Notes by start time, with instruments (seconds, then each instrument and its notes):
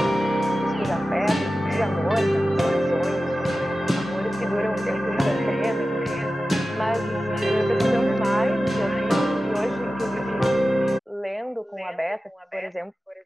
Already playing: grand piano C4 D4
0.00 fingered electric bass C2, grand piano C3 A#3 E4 G4, tonewheel organ E3 A#3 C4 D4 G4, electric slide guitar A#4
0.42 closed hi-hat
0.85 kick, closed hi-hat
1.27 fingered electric bass G1, electric slide guitar A4, snare, closed hi-hat
1.72 closed hi-hat
2.11 electric slide guitar A4
2.16 electric slide guitar G4, closed hi-hat
2.57 fingered electric bass F1, grand piano C4 D4 F4 G4 A4, electric slide guitar C5, kick, closed hi-hat
2.61 tonewheel organ F3 A3 C5
3.03 closed hi-hat
3.45 kick, snare, closed hi-hat
3.88 fingered electric bass C2, snare, closed hi-hat
4.32 closed hi-hat
4.77 closed hi-hat
5.17 fingered electric bass C#2, grand piano C#3 G#3 C4 C#4 F4 C5, tonewheel organ C#3 F3 G#3 F4, kick, closed hi-hat
5.21 electric slide guitar A#4
5.64 closed hi-hat
6.06 kick, closed hi-hat
6.50 fingered electric bass G#1, electric slide guitar G#4, snare, closed hi-hat
6.94 closed hi-hat
7.37 closed hi-hat
7.42 electric slide guitar G4
7.79 fingered electric bass C2, grand piano C3 A3 C4 F4 A4 C5, tonewheel organ A3 F4, kick, closed hi-hat
7.85 electric slide guitar C5
8.24 closed hi-hat
8.67 kick, snare, closed hi-hat
9.10 fingered electric bass C2, grand piano C3 D4 E4 G4 A#4 B4, tonewheel organ D3 G3 A#3 E4, snare, closed hi-hat
9.18 grand piano C5
9.55 closed hi-hat
9.99 closed hi-hat
10.39 fingered electric bass C2, grand piano C3 E3 C4 G4 A#4 C5, kick
10.43 tonewheel organ E3 G4, electric slide guitar C5, closed hi-hat
10.88 closed hi-hat